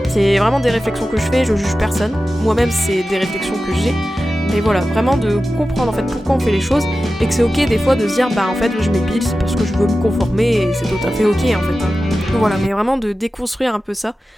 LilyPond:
<<
  \new Staff \with { instrumentName = "Overdriven electric guitar" } { \time 4/4 \key e \minor \tempo 4 = 94 e''2.~ e''8 r8 | g'16 e'16 g'16 g'16 e'16 g'16 g'16 e'16 g'8 e'4.~ | e'4. r8 b'8 ais'16 a'16 g'16 a'16 g'16 e'16 | d'16 e'16 d'16 b16 b2. |
r8 d''16 b'16 ais'16 a'16 g'16 e'16 d'16 b16 a16 g16 g4 | }
  \new Staff \with { instrumentName = "Tine electric piano" } { \time 4/4 \key e \minor <d' fis' g' b'>8. r8 <d' fis' g' a'>16 r16 <d' fis' g' b'>8 r16 <d' fis' g' b'>8 r16 <d' fis' g' b'>8. | r4 r16 <g b d' fis'>16 r16 <g b d' g'>8 r16 <g b d' g'>8 r16 <g b d' fis'>8.~ | <g b d' fis'>8. r8 <g b d' a'>16 r16 <g b d' fis'>8 r16 <g b d' fis'>8 r16 <g b d' fis'>8.~ | <g b d' fis'>8. r8 <g b d' g'>16 r16 <g b d' fis'>8 r16 <g b d' fis'>8 r16 <g b d' fis'>8.~ |
<g b d' fis'>8. r8 <g b d' e'>16 r16 <g b d' fis'>8 r16 <g b d' a'>8 r16 <g b d' fis'>8. | }
  \new Staff \with { instrumentName = "Horn section" } { \time 4/4 \key e \minor <e g d' e'>1 | r1 | r1 | r1 |
r1 | }
  \new Staff \with { instrumentName = "Fingered electric bass" } { \clef bass \time 4/4 \key e \minor b,,4.~ b,,16 e,8. e,8. e,8. | e,8 r4 r16 e,8 r16 e,8. e,8. | b,,4.~ b,,16 e,8. e,8. e,8. | e,8 r4 r16 e,8 r16 e,8. e,8. |
b,,4.~ b,,16 e,8. e,8. g,,16 a,,16 b,,16 | }
  \new DrumStaff \with { instrumentName = "Drums" } \drummode { \time 4/4 <hh bd>16 hh16 hh8 <hh sn>8 hh16 <hh bd>16 hh16 hh16 hh16 hh16 <hh sn>8 hho8 | <cymc bd>16 hh16 hh16 hh16 <hh sn>16 sn16 hh16 hh16 hh16 hh16 <hh bd>8 <hh sn>16 bd16 hh8 | <hh bd>16 hh16 hh8 <hh sn>16 hh16 <hh sn>16 hh16 hh8 <hh bd>8 <hh sn>16 <hh bd>16 hh16 hh16 | <hh bd>16 hh16 hh16 hh16 <hh sn>8 hh16 hh16 hh16 hh16 <hh bd>8 <hh sn>16 bd16 hh8 |
<hh bd>16 hh16 hh8 <hh sn>16 hh16 hh16 hh16 hh8 hh8 <hh sn>16 <hh bd>16 hho16 hh16 | }
>>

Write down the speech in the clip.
C'est vraiment des réflexions que je fais, je juge personne. Moi-même, c'est des réflexions que j'ai. Mais voilà, vraiment de comprendre en fait pourquoi on fait les choses et que c'est ok des fois de se dire bah en fait je m'épile, c'est parce que je veux me conformer et c'est tout à fait ok en fait. Hein. Donc voilà, mais vraiment de déconstruire un peu ça.